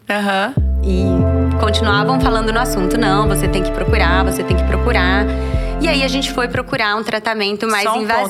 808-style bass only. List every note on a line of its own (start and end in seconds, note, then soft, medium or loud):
0.57 1.00 C2 loud
0.98 1.10 G2 loud
1.09 1.19 C2 medium
1.19 1.93 E2 loud
1.92 2.21 E3 loud
2.23 3.22 D1 loud
3.26 3.46 D1 loud
3.47 3.79 D1 loud
3.78 3.87 F1 loud
3.88 4.28 C2 loud
4.50 5.50 C2 loud
5.54 6.53 F1 loud
6.57 6.77 F1 loud
6.78 7.00 F1 loud
6.98 7.18 F2 loud